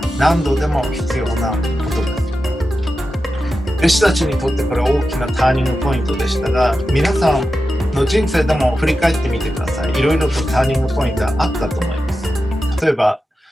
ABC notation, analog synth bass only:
X:1
M:4/4
L:1/16
Q:"Swing 16ths" 1/4=112
K:Cdor
V:1 name="Analog synth bass" clef=bass
C,,2 z C,,2 z G,,, z C,,2 z C,,2 z C,, z | C,,2 z C,,2 z G,,, z C,,2 z C,,2 z C,, z | C,,2 z C,,2 z G,,, z C,,2 z C,,2 z C,, z | C,,2 z C,,2 z G,,, z C,,2 z C,,2 z C,, z |
C,,2 z C,,2 z G,,, z C,,2 z C,,2 z C,, z | C,,2 z C,,2 z G,,, z C,,2 z C,,2 z C,, z |]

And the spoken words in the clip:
何度でも必要なことです。弟子たちにとってこれは大きなターニングポイントでしたが、皆さんの人生でも振り返ってみてください。いろいろとターニングポイントはあったと思います。例えば、